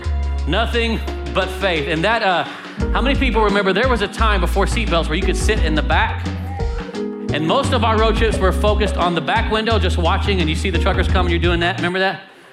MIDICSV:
0, 0, Header, 1, 7, 480
1, 0, Start_track
1, 0, Tempo, 689655
1, 33, Time_signature, 4, 2, 24, 8
1, 8277, End_track
2, 0, Start_track
2, 0, Title_t, "Felt piano"
2, 0, Program_c, 0, 0
2, 747, Note_on_c, 0, 65, 77
2, 968, Note_off_c, 0, 65, 0
2, 987, Note_on_c, 0, 66, 82
2, 1209, Note_off_c, 0, 66, 0
2, 1226, Note_on_c, 0, 68, 79
2, 1469, Note_off_c, 0, 68, 0
2, 1961, Note_on_c, 0, 70, 97
2, 2291, Note_off_c, 0, 70, 0
2, 2337, Note_on_c, 0, 70, 97
2, 2646, Note_off_c, 0, 70, 0
2, 3634, Note_on_c, 0, 66, 89
2, 3852, Note_off_c, 0, 66, 0
2, 4587, Note_on_c, 0, 70, 87
2, 4809, Note_off_c, 0, 70, 0
2, 4836, Note_on_c, 0, 68, 89
2, 5053, Note_off_c, 0, 68, 0
2, 5076, Note_on_c, 0, 66, 86
2, 5709, Note_off_c, 0, 66, 0
2, 5802, Note_on_c, 0, 73, 101
2, 6131, Note_off_c, 0, 73, 0
2, 6168, Note_on_c, 0, 73, 98
2, 6481, Note_off_c, 0, 73, 0
2, 7478, Note_on_c, 0, 70, 91
2, 7694, Note_off_c, 0, 70, 0
2, 8277, End_track
3, 0, Start_track
3, 0, Title_t, "Tine electric piano"
3, 0, Program_c, 1, 4
3, 0, Note_on_c, 1, 56, 69
3, 0, Note_on_c, 1, 59, 63
3, 0, Note_on_c, 1, 61, 63
3, 0, Note_on_c, 1, 68, 80
3, 1464, Note_off_c, 1, 56, 0
3, 1471, Note_off_c, 1, 59, 0
3, 1478, Note_off_c, 1, 61, 0
3, 1483, Note_off_c, 1, 68, 0
3, 1929, Note_on_c, 1, 56, 86
3, 1944, Note_on_c, 1, 59, 74
3, 1955, Note_on_c, 1, 63, 77
3, 1964, Note_on_c, 1, 70, 94
3, 3595, Note_off_c, 1, 56, 0
3, 3603, Note_off_c, 1, 59, 0
3, 3608, Note_off_c, 1, 63, 0
3, 3613, Note_off_c, 1, 70, 0
3, 3625, Note_on_c, 1, 56, 78
3, 3630, Note_on_c, 1, 59, 72
3, 3636, Note_on_c, 1, 63, 74
3, 3642, Note_on_c, 1, 68, 85
3, 3843, Note_off_c, 1, 56, 0
3, 3846, Note_off_c, 1, 59, 0
3, 3849, Note_off_c, 1, 63, 0
3, 3852, Note_off_c, 1, 68, 0
3, 3867, Note_on_c, 1, 56, 81
3, 3870, Note_on_c, 1, 59, 67
3, 3879, Note_on_c, 1, 63, 72
3, 3881, Note_on_c, 1, 71, 85
3, 4073, Note_off_c, 1, 56, 0
3, 4074, Note_off_c, 1, 59, 0
3, 4078, Note_off_c, 1, 63, 0
3, 4080, Note_off_c, 1, 71, 0
3, 4829, Note_on_c, 1, 56, 81
3, 4835, Note_on_c, 1, 59, 67
3, 4840, Note_on_c, 1, 63, 72
3, 4843, Note_on_c, 1, 70, 86
3, 5045, Note_off_c, 1, 56, 0
3, 5048, Note_off_c, 1, 59, 0
3, 5051, Note_off_c, 1, 63, 0
3, 5052, Note_off_c, 1, 70, 0
3, 5065, Note_on_c, 1, 56, 73
3, 5069, Note_on_c, 1, 59, 66
3, 5077, Note_on_c, 1, 63, 66
3, 5078, Note_on_c, 1, 70, 77
3, 5524, Note_off_c, 1, 56, 0
3, 5525, Note_off_c, 1, 59, 0
3, 5529, Note_off_c, 1, 63, 0
3, 5530, Note_off_c, 1, 70, 0
3, 5540, Note_on_c, 1, 56, 82
3, 5548, Note_on_c, 1, 59, 68
3, 5552, Note_on_c, 1, 63, 73
3, 5559, Note_on_c, 1, 70, 84
3, 5761, Note_off_c, 1, 56, 0
3, 5765, Note_off_c, 1, 59, 0
3, 5767, Note_off_c, 1, 63, 0
3, 5770, Note_off_c, 1, 70, 0
3, 5771, Note_on_c, 1, 53, 84
3, 5782, Note_on_c, 1, 59, 80
3, 5794, Note_on_c, 1, 61, 80
3, 5807, Note_on_c, 1, 68, 96
3, 7436, Note_off_c, 1, 53, 0
3, 7442, Note_off_c, 1, 59, 0
3, 7448, Note_off_c, 1, 61, 0
3, 7454, Note_off_c, 1, 68, 0
3, 7469, Note_on_c, 1, 53, 79
3, 7475, Note_on_c, 1, 59, 73
3, 7481, Note_on_c, 1, 61, 71
3, 7485, Note_on_c, 1, 65, 88
3, 7686, Note_off_c, 1, 53, 0
3, 7688, Note_off_c, 1, 59, 0
3, 7691, Note_off_c, 1, 61, 0
3, 7694, Note_off_c, 1, 65, 0
3, 7709, Note_on_c, 1, 53, 83
3, 7714, Note_on_c, 1, 59, 70
3, 7721, Note_on_c, 1, 61, 70
3, 7728, Note_on_c, 1, 70, 86
3, 7913, Note_off_c, 1, 53, 0
3, 7916, Note_off_c, 1, 59, 0
3, 7920, Note_off_c, 1, 61, 0
3, 7923, Note_off_c, 1, 70, 0
3, 8277, End_track
4, 0, Start_track
4, 0, Title_t, "String section"
4, 0, Program_c, 2, 48
4, 0, Note_on_c, 2, 49, 72
4, 0, Note_on_c, 2, 59, 67
4, 0, Note_on_c, 2, 77, 79
4, 1441, Note_off_c, 2, 49, 0
4, 1443, Note_off_c, 2, 77, 0
4, 1444, Note_off_c, 2, 59, 0
4, 8277, End_track
5, 0, Start_track
5, 0, Title_t, "808-style bass"
5, 0, Program_c, 3, 38
5, 37, Note_on_c, 3, 37, 84
5, 1475, Note_off_c, 3, 37, 0
5, 1952, Note_on_c, 3, 32, 103
5, 2412, Note_off_c, 3, 32, 0
5, 2918, Note_on_c, 3, 34, 93
5, 3615, Note_off_c, 3, 34, 0
5, 3639, Note_on_c, 3, 32, 93
5, 3754, Note_off_c, 3, 32, 0
5, 3770, Note_on_c, 3, 34, 102
5, 4119, Note_on_c, 3, 41, 89
5, 4130, Note_off_c, 3, 34, 0
5, 4576, Note_off_c, 3, 41, 0
5, 4597, Note_on_c, 3, 27, 102
5, 4712, Note_off_c, 3, 27, 0
5, 5319, Note_on_c, 3, 41, 92
5, 5558, Note_on_c, 3, 32, 116
5, 5568, Note_off_c, 3, 41, 0
5, 5770, Note_off_c, 3, 32, 0
5, 5799, Note_on_c, 3, 37, 98
5, 6255, Note_off_c, 3, 37, 0
5, 6760, Note_on_c, 3, 39, 101
5, 7456, Note_off_c, 3, 39, 0
5, 7479, Note_on_c, 3, 37, 97
5, 7594, Note_off_c, 3, 37, 0
5, 7616, Note_on_c, 3, 39, 96
5, 7963, Note_on_c, 3, 46, 85
5, 7973, Note_off_c, 3, 39, 0
5, 8277, Note_off_c, 3, 46, 0
5, 8277, End_track
6, 0, Start_track
6, 0, Title_t, "Darbuka"
6, 1949, Note_on_c, 9, 63, 65
6, 2019, Note_off_c, 9, 63, 0
6, 2084, Note_on_c, 9, 63, 41
6, 2154, Note_off_c, 9, 63, 0
6, 2325, Note_on_c, 9, 63, 85
6, 2394, Note_off_c, 9, 63, 0
6, 2426, Note_on_c, 9, 63, 66
6, 2496, Note_off_c, 9, 63, 0
6, 2562, Note_on_c, 9, 63, 39
6, 2632, Note_off_c, 9, 63, 0
6, 2800, Note_on_c, 9, 63, 77
6, 2869, Note_off_c, 9, 63, 0
6, 2905, Note_on_c, 9, 63, 62
6, 2975, Note_off_c, 9, 63, 0
6, 3041, Note_on_c, 9, 63, 34
6, 3111, Note_off_c, 9, 63, 0
6, 3281, Note_on_c, 9, 64, 57
6, 3284, Note_on_c, 9, 63, 82
6, 3351, Note_off_c, 9, 64, 0
6, 3354, Note_off_c, 9, 63, 0
6, 3385, Note_on_c, 9, 63, 57
6, 3455, Note_off_c, 9, 63, 0
6, 3520, Note_on_c, 9, 63, 40
6, 3590, Note_off_c, 9, 63, 0
6, 3759, Note_on_c, 9, 63, 80
6, 3829, Note_off_c, 9, 63, 0
6, 3866, Note_on_c, 9, 63, 70
6, 3936, Note_off_c, 9, 63, 0
6, 4002, Note_on_c, 9, 63, 40
6, 4072, Note_off_c, 9, 63, 0
6, 4239, Note_on_c, 9, 63, 87
6, 4309, Note_off_c, 9, 63, 0
6, 4345, Note_on_c, 9, 63, 72
6, 4415, Note_off_c, 9, 63, 0
6, 4479, Note_on_c, 9, 63, 38
6, 4549, Note_off_c, 9, 63, 0
6, 4722, Note_on_c, 9, 63, 82
6, 4792, Note_off_c, 9, 63, 0
6, 4827, Note_on_c, 9, 63, 65
6, 4897, Note_off_c, 9, 63, 0
6, 4962, Note_on_c, 9, 63, 35
6, 5032, Note_off_c, 9, 63, 0
6, 5073, Note_on_c, 9, 64, 90
6, 5143, Note_off_c, 9, 64, 0
6, 5209, Note_on_c, 9, 63, 72
6, 5278, Note_off_c, 9, 63, 0
6, 5312, Note_on_c, 9, 63, 72
6, 5382, Note_off_c, 9, 63, 0
6, 5443, Note_on_c, 9, 63, 42
6, 5512, Note_off_c, 9, 63, 0
6, 5682, Note_on_c, 9, 63, 94
6, 5751, Note_off_c, 9, 63, 0
6, 5786, Note_on_c, 9, 63, 64
6, 5855, Note_off_c, 9, 63, 0
6, 5930, Note_on_c, 9, 63, 45
6, 6000, Note_off_c, 9, 63, 0
6, 6168, Note_on_c, 9, 63, 83
6, 6237, Note_off_c, 9, 63, 0
6, 6276, Note_on_c, 9, 63, 65
6, 6346, Note_off_c, 9, 63, 0
6, 6413, Note_on_c, 9, 63, 42
6, 6482, Note_off_c, 9, 63, 0
6, 6647, Note_on_c, 9, 63, 75
6, 6717, Note_off_c, 9, 63, 0
6, 6756, Note_on_c, 9, 63, 69
6, 6826, Note_off_c, 9, 63, 0
6, 6889, Note_on_c, 9, 63, 37
6, 6959, Note_off_c, 9, 63, 0
6, 7136, Note_on_c, 9, 63, 77
6, 7136, Note_on_c, 9, 64, 65
6, 7205, Note_off_c, 9, 64, 0
6, 7206, Note_off_c, 9, 63, 0
6, 7242, Note_on_c, 9, 63, 61
6, 7312, Note_off_c, 9, 63, 0
6, 7376, Note_on_c, 9, 63, 41
6, 7446, Note_off_c, 9, 63, 0
6, 7615, Note_on_c, 9, 63, 93
6, 7684, Note_off_c, 9, 63, 0
6, 7724, Note_on_c, 9, 63, 70
6, 7794, Note_off_c, 9, 63, 0
6, 7860, Note_on_c, 9, 63, 42
6, 7930, Note_off_c, 9, 63, 0
6, 8090, Note_on_c, 9, 63, 90
6, 8159, Note_off_c, 9, 63, 0
6, 8198, Note_on_c, 9, 63, 65
6, 8267, Note_off_c, 9, 63, 0
6, 8277, End_track
7, 0, Start_track
7, 0, Title_t, "Drums"
7, 28, Note_on_c, 9, 42, 74
7, 97, Note_off_c, 9, 42, 0
7, 159, Note_on_c, 9, 42, 34
7, 228, Note_off_c, 9, 42, 0
7, 266, Note_on_c, 9, 42, 59
7, 336, Note_off_c, 9, 42, 0
7, 509, Note_on_c, 9, 42, 75
7, 578, Note_off_c, 9, 42, 0
7, 748, Note_on_c, 9, 42, 71
7, 751, Note_on_c, 9, 38, 94
7, 818, Note_off_c, 9, 42, 0
7, 821, Note_off_c, 9, 38, 0
7, 878, Note_on_c, 9, 42, 76
7, 881, Note_on_c, 9, 38, 99
7, 947, Note_off_c, 9, 42, 0
7, 950, Note_off_c, 9, 38, 0
7, 986, Note_on_c, 9, 42, 72
7, 989, Note_on_c, 9, 38, 95
7, 1056, Note_off_c, 9, 42, 0
7, 1058, Note_off_c, 9, 38, 0
7, 1120, Note_on_c, 9, 42, 71
7, 1122, Note_on_c, 9, 38, 93
7, 1189, Note_off_c, 9, 42, 0
7, 1192, Note_off_c, 9, 38, 0
7, 1225, Note_on_c, 9, 42, 66
7, 1228, Note_on_c, 9, 38, 85
7, 1295, Note_off_c, 9, 42, 0
7, 1298, Note_off_c, 9, 38, 0
7, 1365, Note_on_c, 9, 42, 69
7, 1368, Note_on_c, 9, 38, 92
7, 1435, Note_off_c, 9, 42, 0
7, 1437, Note_off_c, 9, 38, 0
7, 1471, Note_on_c, 9, 38, 56
7, 1540, Note_off_c, 9, 38, 0
7, 1606, Note_on_c, 9, 38, 56
7, 1676, Note_off_c, 9, 38, 0
7, 1709, Note_on_c, 9, 38, 74
7, 1779, Note_off_c, 9, 38, 0
7, 1842, Note_on_c, 9, 38, 73
7, 1911, Note_off_c, 9, 38, 0
7, 1949, Note_on_c, 9, 42, 85
7, 1950, Note_on_c, 9, 36, 100
7, 2019, Note_off_c, 9, 36, 0
7, 2019, Note_off_c, 9, 42, 0
7, 2190, Note_on_c, 9, 36, 94
7, 2190, Note_on_c, 9, 42, 69
7, 2259, Note_off_c, 9, 42, 0
7, 2260, Note_off_c, 9, 36, 0
7, 2429, Note_on_c, 9, 42, 83
7, 2432, Note_on_c, 9, 38, 114
7, 2499, Note_off_c, 9, 42, 0
7, 2501, Note_off_c, 9, 38, 0
7, 2667, Note_on_c, 9, 42, 66
7, 2670, Note_on_c, 9, 36, 94
7, 2736, Note_off_c, 9, 42, 0
7, 2740, Note_off_c, 9, 36, 0
7, 2911, Note_on_c, 9, 42, 94
7, 2980, Note_off_c, 9, 42, 0
7, 3154, Note_on_c, 9, 42, 65
7, 3224, Note_off_c, 9, 42, 0
7, 3289, Note_on_c, 9, 38, 42
7, 3358, Note_off_c, 9, 38, 0
7, 3390, Note_on_c, 9, 42, 90
7, 3393, Note_on_c, 9, 38, 116
7, 3460, Note_off_c, 9, 42, 0
7, 3462, Note_off_c, 9, 38, 0
7, 3633, Note_on_c, 9, 42, 63
7, 3702, Note_off_c, 9, 42, 0
7, 3767, Note_on_c, 9, 36, 92
7, 3836, Note_off_c, 9, 36, 0
7, 3874, Note_on_c, 9, 36, 106
7, 3876, Note_on_c, 9, 42, 87
7, 3944, Note_off_c, 9, 36, 0
7, 3945, Note_off_c, 9, 42, 0
7, 4011, Note_on_c, 9, 42, 42
7, 4080, Note_off_c, 9, 42, 0
7, 4115, Note_on_c, 9, 36, 94
7, 4116, Note_on_c, 9, 42, 65
7, 4184, Note_off_c, 9, 36, 0
7, 4186, Note_off_c, 9, 42, 0
7, 4354, Note_on_c, 9, 42, 85
7, 4356, Note_on_c, 9, 38, 117
7, 4423, Note_off_c, 9, 42, 0
7, 4426, Note_off_c, 9, 38, 0
7, 4593, Note_on_c, 9, 46, 79
7, 4594, Note_on_c, 9, 36, 96
7, 4663, Note_off_c, 9, 46, 0
7, 4664, Note_off_c, 9, 36, 0
7, 4733, Note_on_c, 9, 38, 60
7, 4803, Note_off_c, 9, 38, 0
7, 4835, Note_on_c, 9, 42, 93
7, 4905, Note_off_c, 9, 42, 0
7, 5071, Note_on_c, 9, 42, 67
7, 5141, Note_off_c, 9, 42, 0
7, 5209, Note_on_c, 9, 38, 51
7, 5279, Note_off_c, 9, 38, 0
7, 5313, Note_on_c, 9, 42, 89
7, 5316, Note_on_c, 9, 38, 116
7, 5383, Note_off_c, 9, 42, 0
7, 5386, Note_off_c, 9, 38, 0
7, 5554, Note_on_c, 9, 42, 69
7, 5623, Note_off_c, 9, 42, 0
7, 5688, Note_on_c, 9, 36, 100
7, 5758, Note_off_c, 9, 36, 0
7, 5795, Note_on_c, 9, 42, 80
7, 5796, Note_on_c, 9, 36, 109
7, 5865, Note_off_c, 9, 36, 0
7, 5865, Note_off_c, 9, 42, 0
7, 6036, Note_on_c, 9, 36, 94
7, 6038, Note_on_c, 9, 42, 70
7, 6106, Note_off_c, 9, 36, 0
7, 6108, Note_off_c, 9, 42, 0
7, 6273, Note_on_c, 9, 42, 83
7, 6276, Note_on_c, 9, 38, 122
7, 6343, Note_off_c, 9, 42, 0
7, 6346, Note_off_c, 9, 38, 0
7, 6513, Note_on_c, 9, 42, 68
7, 6516, Note_on_c, 9, 36, 97
7, 6583, Note_off_c, 9, 42, 0
7, 6585, Note_off_c, 9, 36, 0
7, 6753, Note_on_c, 9, 42, 90
7, 6822, Note_off_c, 9, 42, 0
7, 6995, Note_on_c, 9, 42, 65
7, 7065, Note_off_c, 9, 42, 0
7, 7133, Note_on_c, 9, 38, 45
7, 7203, Note_off_c, 9, 38, 0
7, 7237, Note_on_c, 9, 42, 88
7, 7240, Note_on_c, 9, 38, 117
7, 7307, Note_off_c, 9, 42, 0
7, 7309, Note_off_c, 9, 38, 0
7, 7479, Note_on_c, 9, 42, 69
7, 7549, Note_off_c, 9, 42, 0
7, 7612, Note_on_c, 9, 36, 98
7, 7682, Note_off_c, 9, 36, 0
7, 7718, Note_on_c, 9, 42, 82
7, 7719, Note_on_c, 9, 36, 108
7, 7788, Note_off_c, 9, 36, 0
7, 7788, Note_off_c, 9, 42, 0
7, 7854, Note_on_c, 9, 42, 44
7, 7923, Note_off_c, 9, 42, 0
7, 7959, Note_on_c, 9, 36, 101
7, 7961, Note_on_c, 9, 42, 67
7, 8028, Note_off_c, 9, 36, 0
7, 8030, Note_off_c, 9, 42, 0
7, 8200, Note_on_c, 9, 42, 89
7, 8202, Note_on_c, 9, 38, 121
7, 8269, Note_off_c, 9, 42, 0
7, 8272, Note_off_c, 9, 38, 0
7, 8277, End_track
0, 0, End_of_file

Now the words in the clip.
Nothing but faith. And that, uh, how many people remember there was a time before seatbelts where you could sit in the back? And most of our road trips were focused on the back window, just watching, and you see the truckers coming, you're doing that. Remember that?